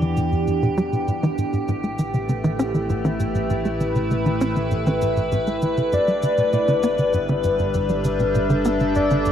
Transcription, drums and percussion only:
0.02 high conga, cabasa
0.17 cabasa
0.32 cabasa
0.47 cabasa
0.62 cabasa
0.78 high conga, cabasa
0.93 cabasa
1.08 cabasa
1.23 cabasa
1.38 cabasa
1.53 high conga, cabasa
1.68 cabasa
1.84 cabasa
1.99 cabasa
2.14 cabasa
2.29 high conga, cabasa
2.44 cabasa
2.59 cabasa
2.75 cabasa
2.90 cabasa
3.05 high conga, cabasa
3.20 cabasa
3.35 cabasa
3.50 cabasa
3.65 cabasa
3.81 high conga, cabasa
3.96 cabasa
4.11 cabasa
4.26 cabasa
4.41 cabasa
4.56 high conga, cabasa
4.71 cabasa
4.86 cabasa
5.01 cabasa
5.17 cabasa
5.32 high conga, cabasa
5.47 cabasa
5.62 cabasa
5.77 cabasa
5.92 high conga, cabasa
6.07 cabasa
6.23 cabasa
6.38 cabasa
6.53 cabasa
6.68 high conga, cabasa
6.83 cabasa
6.98 cabasa
7.13 cabasa
7.28 cabasa
7.44 high conga, cabasa
7.59 cabasa
7.74 cabasa
7.89 cabasa
8.04 cabasa
8.20 high conga, cabasa
8.35 cabasa
8.50 cabasa
8.65 cabasa
8.80 cabasa
8.95 high conga, cabasa
9.10 cabasa
9.25 cabasa

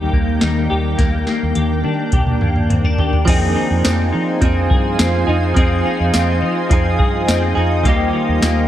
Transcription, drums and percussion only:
0.13 kick
0.41 snare, closed hi-hat
0.99 kick, snare, closed hi-hat
1.27 snare
1.55 closed hi-hat, high tom
1.84 high tom
2.12 kick, closed hi-hat, mid tom
2.27 mid tom
2.41 mid tom
2.56 mid tom
2.70 closed hi-hat, mid tom
2.85 floor tom
2.98 floor tom
3.13 floor tom
3.28 kick, closed hi-hat, crash
3.85 snare, closed hi-hat, tambourine
4.42 kick, closed hi-hat
4.71 kick
4.99 snare, closed hi-hat, tambourine
5.57 kick, closed hi-hat
6.14 snare, closed hi-hat, tambourine
6.71 kick, closed hi-hat
7.00 kick
7.28 snare, closed hi-hat, tambourine
7.85 kick, closed hi-hat
8.42 snare, closed hi-hat, tambourine

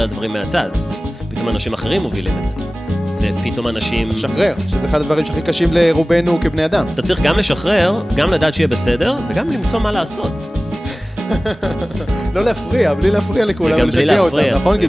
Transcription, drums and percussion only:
0.13 closed hi-hat, high conga, shekere
0.28 closed hi-hat, shekere
0.44 closed hi-hat, shekere
0.59 closed hi-hat, shekere
0.74 kick, open hi-hat, high conga, low conga, shekere
0.90 snare, closed hi-hat, shekere
1.04 closed hi-hat, shekere
1.21 shekere
1.36 snare, closed hi-hat, shekere
1.51 kick, closed hi-hat, high conga, shekere
1.66 closed hi-hat, shekere
1.82 closed hi-hat, high conga, shekere
1.97 open hi-hat, high conga, low conga, shekere
2.13 snare, closed hi-hat, shekere
2.27 kick, closed hi-hat, shekere
2.43 kick, closed hi-hat, shekere
2.58 closed hi-hat, high conga, shekere
2.75 closed hi-hat, shekere
2.89 closed hi-hat, shekere
3.05 snare, closed hi-hat, shekere
3.20 kick, open hi-hat, high conga, low conga, shekere
3.37 snare, shekere
3.51 closed hi-hat, shekere
3.66 closed hi-hat, shekere
3.80 snare, closed hi-hat, shekere
3.96 kick, closed hi-hat, high conga, low conga, shekere
4.11 closed hi-hat, shekere
4.28 snare, high conga, shekere
4.41 open hi-hat, low conga, shekere
4.58 snare, shekere
4.72 kick, snare, closed hi-hat, shekere
4.88 kick, closed hi-hat, shekere
5.03 closed hi-hat, high conga, shekere
5.19 closed hi-hat, high conga, shekere
5.33 closed hi-hat, shekere
5.50 closed hi-hat, shekere
5.64 kick, open hi-hat, high conga, low conga, shekere
5.81 snare, closed hi-hat, shekere
5.95 snare, closed hi-hat, shekere
6.11 shekere
6.26 snare, closed hi-hat, shekere
6.41 kick, closed hi-hat, high conga, shekere
6.57 closed hi-hat, shekere
6.73 snare, closed hi-hat, high conga, shekere
6.87 snare, open hi-hat, low conga, shekere
7.03 snare, closed hi-hat, shekere
7.17 kick, closed hi-hat, shekere
7.34 kick, closed hi-hat, shekere
7.49 closed hi-hat, high conga, shekere
7.65 closed hi-hat, high conga, shekere
7.79 closed hi-hat, shekere
7.96 closed hi-hat, shekere
8.10 kick, closed hi-hat, high conga, low conga, shekere
8.26 kick, snare, shekere
8.41 closed hi-hat, shekere
8.57 closed hi-hat, shekere
8.72 snare, closed hi-hat, shekere
8.88 kick, closed hi-hat, high conga, low conga, shekere
9.02 closed hi-hat, shekere
9.19 high conga, shekere
9.33 closed hi-hat, low conga, shekere
9.49 snare, shekere
9.64 kick, snare, closed hi-hat, shekere
9.79 kick, closed hi-hat, shekere
9.94 closed hi-hat, high conga, shekere
10.10 snare, closed hi-hat, high conga, shekere
10.23 closed hi-hat, shekere
10.40 snare, closed hi-hat, shekere
10.55 kick, open hi-hat, high conga, low conga, shekere
10.71 snare, closed hi-hat, shekere
10.85 closed hi-hat, shekere
11.02 shekere
11.17 snare, closed hi-hat, shekere
11.33 kick, closed hi-hat, high conga, low conga, shekere
11.48 closed hi-hat, shekere
11.64 snare, closed hi-hat, high conga, shekere
11.79 open hi-hat, low conga, shekere
11.94 snare, closed hi-hat, shekere
12.08 kick, closed hi-hat, shekere
12.24 kick, closed hi-hat, shekere
12.39 snare, closed hi-hat, high conga, shekere
12.56 closed hi-hat, high conga, shekere
12.71 snare, closed hi-hat, shekere
12.87 closed hi-hat, shekere
13.01 kick, open hi-hat, high conga, low conga, shekere
13.19 snare, shekere
13.32 closed hi-hat, shekere
13.49 closed hi-hat, shekere
13.63 snare, closed hi-hat, shekere
13.79 kick, snare, closed hi-hat, high conga, shekere
13.93 closed hi-hat, shekere
14.10 high conga, shekere
14.24 snare, open hi-hat, low conga, shekere
14.41 snare, shekere
14.55 kick, closed hi-hat, shekere
14.71 kick, closed hi-hat, shekere

